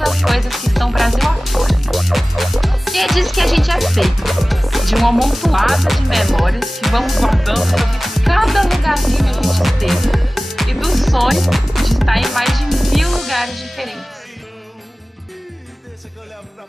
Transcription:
0.05 0.28 F2 medium
0.05 open hi-hat loud
0.05 shaker medium
0.19 closed hi-hat medium
0.29 kick loud
0.29 snare loud
0.29 clap loud
0.29 shaker medium
0.43 snare soft
0.43 closed hi-hat medium
0.52 clap medium
0.52 open hi-hat loud
0.52 shaker medium
0.66 kick medium
0.66 closed hi-hat medium
0.76 1.11 G#1 medium
0.76 kick loud
0.76 cross-stick medium
0.76 shaker medium
0.99 cross-stick medium
0.99 clap medium
0.99 open hi-hat loud
0.99 shaker medium
1.13 1.34 F1 loud
1.13 closed hi-hat medium
1.22 kick loud
1.22 snare loud
1.22 clap loud
1.22 shaker medium
1.36 1.68 F1 medium
1.36 closed hi-hat soft
1.46 open hi-hat loud
1.46 shaker medium
1.60 snare soft
1.60 open hi-hat medium
1.69 1.92 F1 loud
1.69 kick loud
1.69 shaker medium
1.83 closed hi-hat medium
1.93 2.15 F2 medium
1.93 open hi-hat loud
1.93 shaker medium
2.07 closed hi-hat medium
2.16 2.51 F2 loud
2.16 kick loud
2.16 snare loud
2.16 clap loud
2.16 shaker medium
2.30 closed hi-hat soft
2.40 snare soft
2.40 clap medium
2.40 open hi-hat loud
2.40 shaker medium
2.54 2.75 F1 loud
2.54 closed hi-hat medium
2.54 closed hi-hat soft
2.63 kick loud
2.63 cross-stick medium
2.63 shaker medium
2.87 cross-stick medium
2.87 open hi-hat loud
2.87 shaker medium
3.00 closed hi-hat medium
3.10 kick loud
3.10 clap loud
3.10 shaker medium
3.24 3.56 F1 medium
3.24 shaker medium
3.34 open hi-hat loud
3.47 closed hi-hat medium
3.47 shaker medium
3.57 3.79 F1 medium
3.57 kick loud
3.57 shaker medium
3.71 closed hi-hat soft
3.81 4.03 F2 medium
3.81 open hi-hat loud
3.81 shaker medium
3.94 closed hi-hat medium
4.04 4.26 D#1 loud
4.04 kick loud
4.04 snare loud
4.04 clap loud
4.04 shaker loud
4.17 snare soft
4.17 closed hi-hat soft
4.27 4.39 F2 medium
4.27 clap medium
4.27 open hi-hat loud
4.27 shaker medium
4.41 4.73 F1 medium
4.41 kick medium
4.41 closed hi-hat soft
4.41 closed hi-hat medium
4.50 kick loud
4.50 cross-stick medium
4.50 shaker medium
4.74 5.20 F1 loud
4.74 cross-stick medium
4.74 clap medium
4.74 open hi-hat loud
4.74 shaker medium
4.88 closed hi-hat medium
4.98 kick loud
4.98 snare loud
4.98 clap loud
4.98 shaker medium
5.13 closed hi-hat soft
5.22 5.33 F1 loud
5.22 open hi-hat loud
5.22 shaker medium
5.35 snare soft
5.35 open hi-hat medium
5.45 5.67 F1 loud
5.45 kick loud
5.58 closed hi-hat medium
5.68 5.90 F2 loud
5.68 open hi-hat loud
5.82 closed hi-hat medium
5.91 6.27 F2 loud
5.91 kick loud
5.91 clap loud
6.05 closed hi-hat medium
6.15 clap medium
6.15 open hi-hat loud
6.29 6.50 F1 loud
6.29 closed hi-hat medium
6.39 kick loud
6.39 cross-stick medium
6.62 cross-stick medium
6.62 open hi-hat loud
6.76 closed hi-hat medium
6.85 kick loud
6.85 clap loud
6.99 7.31 F1 medium
7.09 open hi-hat loud
7.22 closed hi-hat medium
7.33 7.54 F1 loud
7.33 kick loud
7.46 closed hi-hat soft
7.56 7.78 F2 medium
7.56 open hi-hat loud
7.69 closed hi-hat medium
7.79 kick loud
7.79 clap loud
7.93 closed hi-hat medium
8.02 clap medium
8.02 open hi-hat loud
8.16 kick medium
8.16 closed hi-hat medium
8.26 8.61 G#1 loud
8.26 kick loud
8.26 cross-stick medium
8.49 cross-stick medium
8.49 clap medium
8.49 open hi-hat loud
8.63 8.84 F1 medium
8.63 closed hi-hat medium
8.73 kick loud
8.73 clap loud
8.86 9.18 F1 loud
8.97 open hi-hat loud
9.10 open hi-hat medium
9.20 9.42 F1 medium
9.20 kick loud
9.33 closed hi-hat soft
9.43 9.65 F2 medium
9.43 open hi-hat medium
9.57 closed hi-hat medium
9.66 10.01 F2 loud
9.66 kick loud
9.66 clap loud
9.80 closed hi-hat medium
9.90 clap medium
9.90 open hi-hat loud
10.04 10.25 F1 medium
10.04 closed hi-hat medium
10.14 kick loud
10.14 cross-stick medium
10.37 cross-stick medium
10.37 open hi-hat loud
10.50 closed hi-hat medium
10.60 kick loud
10.60 clap loud
10.74 11.06 F1 loud
10.84 open hi-hat loud
10.97 closed hi-hat medium
11.07 11.29 F1 loud
11.07 kick loud
11.21 closed hi-hat medium
11.31 11.53 F2 medium
11.31 open hi-hat loud
11.44 closed hi-hat medium
11.54 11.76 G#1 medium
11.54 kick loud
11.54 clap loud
11.68 closed hi-hat medium
11.77 12.12 F1 loud
11.77 clap medium
11.77 open hi-hat loud
11.91 kick medium
11.91 closed hi-hat medium
12.01 kick loud
12.01 cross-stick medium
12.14 12.23 F2 loud
12.24 cross-stick medium
12.24 clap medium
12.24 open hi-hat loud
12.38 closed hi-hat medium
12.48 kick loud
12.48 clap loud
12.61 closed hi-hat soft
12.71 12.93 F1 loud
12.71 open hi-hat loud
12.85 open hi-hat medium
12.95 13.17 F1 loud
12.95 kick loud
12.95 crash medium

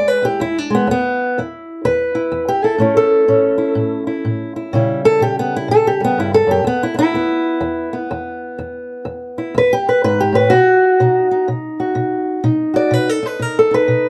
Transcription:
0.00 0.36 E2 medium
0.00 0.69 G#3 medium
0.08 0.24 B4 medium
0.22 0.41 E4 medium
0.22 0.40 G4 medium
0.40 0.84 E2 medium
0.40 0.57 E4 medium
0.58 0.73 D4 medium
0.70 0.86 G#3 soft
0.75 0.89 B3 medium
0.87 1.32 E2 medium
0.87 1.38 B3 loud
1.38 1.82 E2 medium
1.38 2.14 E4 medium
1.85 2.29 E2 medium
1.85 2.49 B4 loud
2.15 2.64 E4 soft
2.32 2.77 E2 medium
2.48 2.64 G4 medium
2.64 2.79 E4 soft
2.64 2.96 A4 medium
2.78 3.24 A2 medium
2.78 4.71 A3 soft
2.78 3.28 C#4 soft
2.78 3.57 E4 soft
2.97 4.41 A4 loud
3.28 3.73 A2 medium
3.28 4.71 C#4 soft
3.58 4.07 E4 soft
3.75 4.21 A2 medium
4.07 4.56 E4 soft
4.25 4.70 A2 medium
4.56 4.75 E4 soft
4.73 5.18 A#2 medium
4.73 6.63 C#3 soft
4.73 5.99 G3 medium
4.73 5.04 E4 medium
5.05 5.22 E4 soft
5.05 5.21 A4 loud
5.20 5.65 A#2 medium
5.20 5.38 G4 medium
5.39 5.54 B3 medium
5.56 5.71 E4 medium
5.68 6.14 A#2 medium
5.68 5.87 A4 loud
5.87 6.03 G4 medium
6.00 6.66 G3 soft
6.04 6.19 B3 loud
6.18 6.46 G2 medium
6.18 6.34 E4 medium
6.34 6.50 A4 loud
6.47 6.64 F#2 medium
6.51 6.67 G4 medium
6.64 7.10 E2 medium
6.64 6.83 B3 loud
6.83 6.97 E4 medium
6.94 7.15 B3 medium
6.99 7.95 E4 loud
7.14 7.59 E2 medium
7.14 7.93 B3 medium
7.61 8.06 E2 medium
7.93 9.72 B3 medium
8.11 8.55 E2 medium
8.59 9.03 E2 medium
9.05 9.50 E2 medium
9.38 9.55 E4 soft
9.55 9.99 E2 medium
9.55 9.72 B4 loud
9.73 9.88 G4 medium
9.89 10.03 B4 medium
10.04 10.34 G#2 medium
10.04 10.20 B4 loud
10.20 10.36 G4 medium
10.32 10.51 A2 medium
10.32 10.51 B4 medium
10.50 10.96 B2 medium
10.50 11.47 F#4 loud
11.00 11.44 B2 medium
11.00 11.31 D#4 soft
11.31 12.43 D#4 soft
11.48 11.92 B2 medium
11.80 12.43 F#4 soft
11.95 12.40 B2 medium
12.44 12.88 B2 medium
12.44 13.21 D#4 soft
12.74 13.09 F#4 soft
12.74 12.93 D5 loud
12.91 13.36 B2 medium
12.91 13.09 B4 medium
13.09 13.25 A4 medium
13.23 13.70 D#4 soft
13.23 13.42 B4 medium
13.39 13.85 B2 medium
13.39 13.57 A#4 medium
13.59 13.74 A4 medium
13.71 14.09 D#4 medium
13.71 14.09 B4 loud
13.88 14.09 B2 medium

